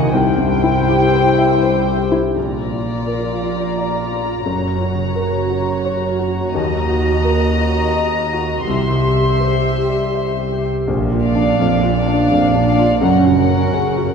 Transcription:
Already playing: felt piano A#2 D#4 F#4 A#4 D#5, harp C3 A#4, flute section G#5
0.00 harp E4 G4
0.08 double bass section C2, harp C5
0.13 cello section C2, felt piano C2, clarinet E4, viola section E4, violin section C5 G5, flute section G5
0.38 felt piano G2
0.64 felt piano E4
0.89 felt piano G4
1.14 felt piano C5
1.38 felt piano E5
1.62 felt piano C5
1.87 felt piano G4
2.12 felt piano E4
2.36 felt piano A#1, double bass section A#1, cello section A#2, harp A#2, viola section F4, violin section D5 A#5
2.62 harp A#4
2.72 felt piano F4
2.84 harp F3
3.07 harp F4, felt piano A#4
3.32 harp D5
3.43 felt piano F4
3.56 harp C5
3.78 felt piano D5, harp D5
4.01 harp A#4
4.12 felt piano F4
4.24 harp F4
4.46 double bass section F#1, felt piano F#2, harp F#2, cello section F#2, viola section F#4, violin section C#5
4.71 harp A#4
4.81 felt piano F#4
4.93 harp C#3
5.15 harp F#4, felt piano A#4
5.39 harp C#5
5.50 felt piano F#4
5.62 harp C6
5.85 felt piano C#5, harp C#5
6.08 harp A#4
6.19 felt piano F#4
6.31 harp F#4
6.53 cello section D#2, double bass section D#2, felt piano D#2, harp D#3, violin section D#5 A#5
6.78 harp A#4
6.89 felt piano F#4
7.02 harp A#3
7.24 harp F#4, felt piano A#4
7.49 harp D#5
7.60 felt piano F#4
7.73 harp C#5
7.95 harp D#5, felt piano D#5
8.20 harp A#4
8.33 felt piano F#4
8.43 harp F#4
8.66 double bass section C2, felt piano C2, cello section C2, harp C3, viola section G4, violin section E5 C6
8.91 harp C5
9.04 felt piano G4
9.16 harp G3
9.40 harp G4, felt piano C5
9.65 harp E5
9.77 felt piano G4
9.89 harp D5
10.14 harp E5, felt piano E5
10.39 harp C5
10.52 felt piano G4
10.65 harp G4
10.87 felt piano A#1, double bass section A#1, cello section A#2, harp A#2
11.12 harp F3, felt piano F4
11.23 viola section D4, violin section D5 F5
11.35 felt piano D4, harp D4
11.59 double bass section A#1, felt piano F2, cello section A#2, harp F4
11.83 felt piano F4, harp D5
11.95 viola section D4, violin section D5 F5
12.07 felt piano D4, harp F4
12.31 double bass section A#1, felt piano F2, cello section A#2, harp D5
12.54 felt piano D4, harp F4
12.66 viola section D4, violin section D5 F5
12.78 harp D4, felt piano F4
13.00 double bass section F#1, cello section F#2, harp F#2, felt piano F#2, viola section C#4, violin section A#4 F#5
13.25 harp C#3, felt piano F#4
13.36 viola section C#4, violin section A#4 F#5
13.49 felt piano C#4, harp C#4
13.71 double bass section F#1, cello section F#2, felt piano C#3, harp F#4
13.96 felt piano F#4, harp A#4
14.07 viola section C#4, violin section A#4 F#5

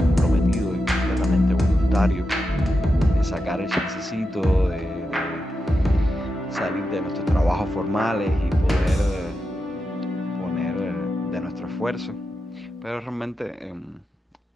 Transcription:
Already playing: wobble bass F#1, synth drone B2 F#3 B3 D4, synth texture E4 E5
0.17 wobble bass B1, kick, closed hi-hat
0.53 closed hi-hat
0.88 wobble bass B1, clap, closed hi-hat
0.96 synth drone A3
1.17 closed hi-hat
1.24 closed hi-hat
1.59 kick, closed hi-hat
1.77 wobble bass B1
1.95 closed hi-hat
2.31 clap, closed hi-hat
2.48 wobble bass F#1
2.59 kick, closed hi-hat
2.66 closed hi-hat
2.84 kick
3.01 synth drone C3, kick, closed hi-hat
3.37 closed hi-hat
3.43 synth drone G3
3.60 synth drone D4
3.72 clap, closed hi-hat
3.79 synth drone E4
4.01 closed hi-hat
4.08 closed hi-hat
4.43 kick, closed hi-hat
4.79 closed hi-hat
5.14 clap, closed hi-hat
5.43 closed hi-hat
5.50 closed hi-hat
5.68 kick
5.85 kick, closed hi-hat
6.21 closed hi-hat
6.56 clap, closed hi-hat
6.85 synth drone F#4, closed hi-hat
6.92 closed hi-hat
7.27 kick, closed hi-hat
7.63 closed hi-hat
7.98 clap, closed hi-hat
8.27 kick, closed hi-hat
8.34 closed hi-hat
8.45 closed hi-hat
8.52 kick
8.69 synth drone B2, kick, snare
8.76 synth drone F#3
8.81 synth drone B3
8.86 synth drone D4, kick, crash

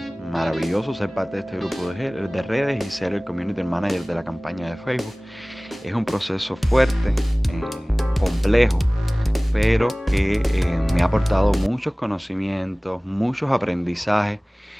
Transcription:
Already playing: analog synth pad A3 G4 C5 E5
0.36 lead electric guitar E4
0.53 lead electric guitar E4
0.63 snare
1.62 lead electric guitar G4
1.72 lead electric guitar G4, snare
2.81 snare
3.90 snare
4.99 snare
5.71 snare
6.08 snare
6.63 detuned saw bass A1, kick, closed hi-hat, crash
6.90 closed hi-hat
7.07 analog synth bass A1
7.17 snare, closed hi-hat
7.45 detuned saw bass A1, kick, closed hi-hat
7.62 grand piano C#4 G4 A4 C5
7.72 closed hi-hat
7.89 analog synth bass A1
7.99 grand piano C#4 G4 A4 C5, cross-stick, closed hi-hat
8.16 detuned saw bass A1, kick, snare, closed hi-hat
8.26 analog synth bass A1, snare, closed hi-hat
8.44 closed hi-hat
8.54 cross-stick
8.71 closed hi-hat
8.81 detuned saw bass A1, kick, closed hi-hat
9.08 closed hi-hat
9.25 analog synth bass A1, closed hi-hat
9.35 snare, closed hi-hat
9.62 detuned saw bass A1, closed hi-hat
9.80 grand piano C#4 G4 A4 C#5
9.90 closed hi-hat
10.07 analog synth bass A1, cross-stick, snare
10.17 kick, closed hi-hat
10.34 closed hi-hat
10.44 analog synth bass A1, snare, closed hi-hat
10.62 grand piano C#4 G4 A4 E5, kick, cross-stick, closed hi-hat
10.89 detuned saw bass A1, closed hi-hat
10.99 detuned saw bass A1, kick, closed hi-hat
11.26 closed hi-hat
11.43 analog synth bass A1
11.54 snare, closed hi-hat

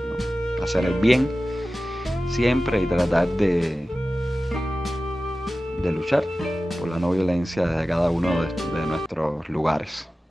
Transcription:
Already playing: upright bass C2, hollow-body jazz guitar F3 C4 D#4, alto saxophone A#4
0.18 upright bass A#1, brush sweep, snare
0.77 hollow-body jazz guitar A#3
0.82 hollow-body jazz guitar D4
0.89 hollow-body jazz guitar C5
1.12 alto saxophone A4, brush sweep, snare, hi-hat pedal
1.66 alto saxophone F#4
1.74 alto saxophone G4, snare
2.05 upright bass F1, alto saxophone F4, brush sweep, snare
2.98 alto saxophone A4, brush sweep, snare, hi-hat pedal
3.59 muted upright bass stroke, snare
3.89 upright bass C2, alto saxophone A4, brush sweep
3.95 alto saxophone A#4
4.51 hollow-body jazz guitar A#3 D#4
4.56 alto saxophone G4, hollow-body jazz guitar G4
4.85 brush sweep, snare, hi-hat pedal
5.47 alto saxophone A4, snare
5.77 upright bass F2, brush sweep
6.39 hollow-body jazz guitar F3 D#4 A4
6.45 hollow-body jazz guitar D5
6.70 brush sweep, snare, hi-hat pedal
7.65 upright bass A#1, brush sweep
8.24 hollow-body jazz guitar A#3 D4
8.31 hollow-body jazz guitar A4 C5
8.57 alto saxophone G4, brush sweep, snare, hi-hat pedal

